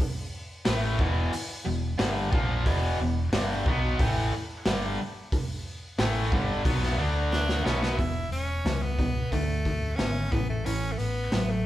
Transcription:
0.65 fingered electric bass A1, overdriven electric guitar A2 E3 A3, snare, open hi-hat
0.99 fingered electric bass E1, overdriven electric guitar E2 B2 E3, kick
1.33 muted overdriven electric guitar stroke, open hi-hat
1.65 fingered electric bass E1, overdriven electric guitar E2 B2
1.98 fingered electric bass G1, overdriven electric guitar G2 D3 G3, snare, open hi-hat
2.32 fingered electric bass A#1, overdriven electric guitar A#2 F3 A#3, kick
2.65 fingered electric bass E1, overdriven electric guitar E2 B2 E3, kick, open hi-hat
3.00 fingered electric bass E1, overdriven electric guitar E2 B2
3.32 fingered electric bass G1, overdriven electric guitar G2 D3 G3, snare, open hi-hat
3.66 fingered electric bass B1, overdriven electric guitar B2 F#3 B3, kick
3.99 fingered electric bass A1, overdriven electric guitar A2 E3 A3, kick, open hi-hat
4.33 muted fingered electric bass stroke, muted overdriven electric guitar stroke
4.65 fingered electric bass G1, overdriven electric guitar G2 D3 G3, snare, open hi-hat
5.32 kick, open hi-hat
5.98 fingered electric bass A1, overdriven electric guitar A2 E3 A3, snare, open hi-hat
6.32 fingered electric bass G1, overdriven electric guitar G2 D3 G3, kick
6.64 fingered electric bass B1, overdriven electric guitar B2 F#3 B3, kick, open hi-hat
6.83 snare
6.98 fingered electric bass D2, overdriven electric guitar D3 A3 D4
7.32 tenor saxophone D4, snare
7.49 snare
7.64 fingered electric bass B1, overdriven electric guitar B2 F#3 B3, tenor saxophone C#4, snare
7.83 tenor saxophone B3, snare
7.98 fingered electric bass E1, overdriven electric guitar E2 B2, tenor saxophone E4, kick, open hi-hat
8.31 fingered electric bass E1, tenor saxophone C#4, open hi-hat
8.65 fingered electric bass C#2, overdriven electric guitar E2 C#3, snare, open hi-hat
8.83 tenor saxophone B3
8.99 overdriven electric guitar E2 B2, kick, open hi-hat
9.32 fingered electric bass D2, overdriven electric guitar D3 A3, tenor saxophone A3, kick, open hi-hat
9.65 fingered electric bass D2, kick, open hi-hat
9.96 fingered electric bass G#1, overdriven electric guitar D3, tenor saxophone C#4, snare, open hi-hat
10.00 overdriven electric guitar B3
10.32 fingered electric bass A1, overdriven electric guitar A2 E3, tenor saxophone B3, kick, open hi-hat
10.49 tenor saxophone A3
10.66 fingered electric bass A1, overdriven electric guitar A2 E3, tenor saxophone C#4, open hi-hat
10.92 tenor saxophone A3
10.98 fingered electric bass A1, tenor saxophone B3, open hi-hat
11.32 fingered electric bass A1, overdriven electric guitar A2 F#3, snare, open hi-hat
11.50 tenor saxophone A3

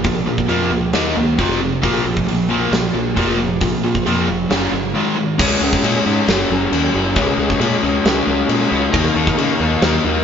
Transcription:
0.04 fingered electric bass A#1, overdriven electric guitar A#2 F3, kick, open hi-hat
0.26 overdriven electric guitar A#2 F3, fingered electric bass A#2
0.38 kick
0.48 fingered electric bass F2, overdriven electric guitar A#2 F3 A#3, open hi-hat
0.71 fingered electric bass C#2, overdriven electric guitar A#2 F3
0.93 fingered electric bass D#2, overdriven electric guitar D#3 A#3 D#4, snare, open hi-hat
1.15 fingered electric bass C#2, overdriven electric guitar D#3 A#3
1.37 fingered electric bass F1, overdriven electric guitar F2 C3 F3, kick, open hi-hat
1.51 snare
1.61 overdriven electric guitar F2 C3
1.82 fingered electric bass A#1, overdriven electric guitar A#2 F3 A#3, kick, open hi-hat
2.04 fingered electric bass A#1, overdriven electric guitar A#2 F3
2.17 kick
2.27 fingered electric bass A#1, overdriven electric guitar A#2 F3, open hi-hat
2.49 overdriven electric guitar A#2 F3 A#3
2.72 fingered electric bass A#1, overdriven electric guitar A#2 F3, snare, open hi-hat
2.94 fingered electric bass A#1, overdriven electric guitar A#2 F3
3.15 fingered electric bass F1, overdriven electric guitar A#2 F3 A#3, kick, open hi-hat
3.29 snare
3.39 overdriven electric guitar A#2 F3
3.61 fingered electric bass A#1, overdriven electric guitar A#2 F3, kick, open hi-hat
3.84 overdriven electric guitar A#2 F3, fingered electric bass A#2
3.95 kick
4.06 fingered electric bass F2, overdriven electric guitar A#2 F3 A#3, open hi-hat
4.28 fingered electric bass F1, overdriven electric guitar A#2 F3
4.50 fingered electric bass F#1, overdriven electric guitar F#2 C#3 F#3, snare, open hi-hat
4.71 fingered electric bass G1, overdriven electric guitar F#2 C#3
4.94 overdriven electric guitar G#2 D#3 G#3
5.17 overdriven electric guitar G#2 D#3
5.38 fingered electric bass C#2, overdriven electric guitar C#3 G#3 C#4, tonewheel organ C#4 G#4 D#5, kick, crash
5.61 fingered electric bass C#2, overdriven electric guitar C#3 G#3 C#4
5.73 kick, snare
5.84 fingered electric bass A#2, overdriven electric guitar C#3 G#3 C#4, crash
6.05 fingered electric bass G#2, overdriven electric guitar C#3 G#3 C#4
6.27 fingered electric bass F#1, overdriven electric guitar F#2 C#3 F#3, tonewheel organ F#3, snare, crash
6.50 fingered electric bass F#1, overdriven electric guitar F#2 C#3 F#3
6.72 fingered electric bass D#2, overdriven electric guitar F#2 C#3 F#3, crash
6.93 fingered electric bass F#1, overdriven electric guitar F#2 C#3 F#3
7.15 fingered electric bass C#2, overdriven electric guitar C#3 G#3 C#4, tonewheel organ D#5, kick, crash
7.38 fingered electric bass C#2, overdriven electric guitar C#3 G#3 C#4
7.50 kick, snare
7.60 fingered electric bass A#2, overdriven electric guitar C#3 G#3 C#4, crash
7.82 fingered electric bass C#2, overdriven electric guitar C#3 G#3 C#4
8.04 fingered electric bass C#2, overdriven electric guitar C#3 G#3 C#4, snare, crash
8.26 fingered electric bass C#2, overdriven electric guitar C#3 G#3 C#4
8.48 fingered electric bass A#2, overdriven electric guitar C#3 G#3 C#4, crash
8.70 fingered electric bass C#2, overdriven electric guitar C#3 G#3 C#4
8.92 fingered electric bass D#2, overdriven electric guitar D#3 A#3 D#4, tonewheel organ D#4 A#4 F5, kick, crash
9.15 fingered electric bass D#2, overdriven electric guitar D#3 A#3 D#4
9.27 kick, snare
9.38 fingered electric bass C#3, overdriven electric guitar D#3 A#3 D#4, crash
9.60 fingered electric bass D#2, overdriven electric guitar D#3 A#3 D#4
9.82 fingered electric bass D#2, overdriven electric guitar D#3 A#3 D#4, snare, crash
10.04 fingered electric bass D#2, overdriven electric guitar D#3 A#3 D#4

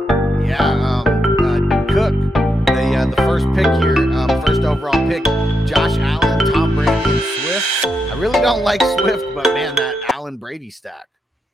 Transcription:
0.09 fretless electric bass G1, synth pluck A#3 D4 G4, marimba A#4
0.59 fretless electric bass G1, synth pluck A#3 D4 G4, marimba G4
1.06 fretless electric bass A1, synth pluck A#3 D4 G4, marimba A4
1.24 marimba G4
1.38 fretless electric bass G1, marimba F4
1.71 synth pluck A#3 D4 G4
1.89 fretless electric bass G1, marimba G4
2.35 fretless electric bass A1, synth pluck A#3 D4 G4
2.67 fretless electric bass C2, synth pluck C4 E4 G4, marimba C5
3.18 fretless electric bass C2, synth pluck C4 E4 G4, marimba G4
3.64 fretless electric bass E2, synth pluck C4 E4 G4, marimba A4
3.82 marimba G4
3.96 fretless electric bass C2, marimba E4
4.29 synth pluck C4 E4 G4
4.47 fretless electric bass A#1, marimba G4
4.93 fretless electric bass C2, synth pluck C4 E4 G4, marimba E4
5.25 fretless electric bass A1, synth pluck C#4 E4 A4, marimba A4
5.76 fretless electric bass A1, synth pluck C#4 E4 A4, marimba G4
6.22 fretless electric bass A#1, synth pluck C#4 E4 A4, marimba A4
6.40 marimba G4
6.54 fretless electric bass A1, marimba E4, reverse cymbal
6.87 synth pluck C#4 E4 A4
7.05 fretless electric bass A1, marimba G4
7.83 synth pluck C4 F4 A4, marimba A4, impact
8.34 synth pluck C4 F4 A4, marimba D5
8.80 synth pluck C4 F4 A4, marimba C5
8.98 marimba G4
9.45 synth pluck C4 F4 A4, marimba A4
9.77 marimba A4

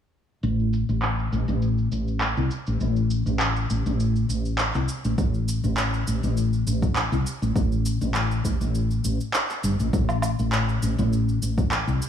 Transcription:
0.43 fretless electric bass A1, cabasa
0.59 cabasa
0.73 cabasa
0.89 fretless electric bass A1, cabasa
1.02 clap, cabasa
1.19 cabasa
1.32 fretless electric bass A1, cabasa
1.48 fretless electric bass A1, cabasa
1.62 cabasa
1.78 cabasa
1.92 fretless electric bass A1, cabasa
2.08 cabasa
2.21 clap, cabasa
2.37 fretless electric bass C2, cabasa
2.51 cabasa
2.67 fretless electric bass A1, cabasa
2.80 fretless electric bass A1, cabasa
2.96 cabasa
3.10 cabasa
3.26 fretless electric bass A1, cabasa
3.40 clap, cabasa
3.56 cabasa
3.70 fretless electric bass A1, cabasa
3.86 fretless electric bass A1, cabasa
4.00 cabasa
4.16 cabasa
4.29 fretless electric bass A1, cabasa
4.45 cabasa
4.58 clap, cabasa
4.74 fretless electric bass C2, clap, cabasa
4.88 cabasa
5.04 fretless electric bass A1, cabasa
5.18 fretless electric bass A1, kick, cabasa
5.34 cabasa
5.48 cabasa
5.64 fretless electric bass A1, cabasa
5.77 clap, cabasa
5.94 cabasa
6.07 fretless electric bass A1, cabasa
6.23 fretless electric bass A1, cabasa
6.37 cabasa
6.53 cabasa
6.67 fretless electric bass A1, cabasa
6.82 kick, cabasa
6.96 clap, cabasa
7.12 fretless electric bass C2, cabasa
7.26 cabasa
7.42 fretless electric bass A1, cabasa
7.56 fretless electric bass A1, kick, cabasa
7.72 cabasa
7.86 cabasa
8.01 fretless electric bass A1, cabasa
8.14 clap, cabasa
8.31 cabasa
8.45 fretless electric bass A1, kick, cabasa
8.61 fretless electric bass A1, cabasa
8.75 cabasa
8.91 cabasa
9.04 fretless electric bass A1, cabasa
9.21 cabasa
9.34 clap, cabasa
9.49 clap, cabasa
9.63 fretless electric bass G1, cabasa
9.80 fretless electric bass A1, cabasa
9.93 fretless electric bass A1, kick, cabasa
10.09 cabasa, low woodblock
10.22 cabasa, low woodblock
10.39 fretless electric bass A1, cabasa
10.52 clap, cabasa
10.69 cabasa
10.82 fretless electric bass A1, cabasa
10.98 fretless electric bass A1, cabasa
11.13 cabasa
11.29 cabasa
11.42 fretless electric bass A1, cabasa
11.58 kick, cabasa
11.71 clap, cabasa
11.87 fretless electric bass C2, cabasa
12.02 cabasa

